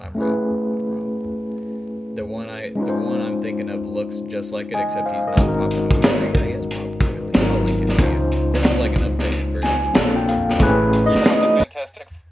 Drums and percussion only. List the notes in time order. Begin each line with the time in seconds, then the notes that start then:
5.37 kick, closed hi-hat
5.71 closed hi-hat
5.91 kick, closed hi-hat
6.02 snare, closed hi-hat
6.35 kick, closed hi-hat
6.71 closed hi-hat
7.00 kick, closed hi-hat
7.34 snare, closed hi-hat
7.67 closed hi-hat
7.87 snare, closed hi-hat
7.99 kick, closed hi-hat
8.32 closed hi-hat
8.54 snare, closed hi-hat
8.63 snare, closed hi-hat
8.96 kick, closed hi-hat
9.19 snare
9.32 closed hi-hat
9.62 snare, closed hi-hat
9.95 snare, closed hi-hat
10.29 closed hi-hat
10.50 snare
10.60 kick, closed hi-hat
10.93 closed hi-hat
11.15 snare
11.24 snare, closed hi-hat
11.60 closed hi-hat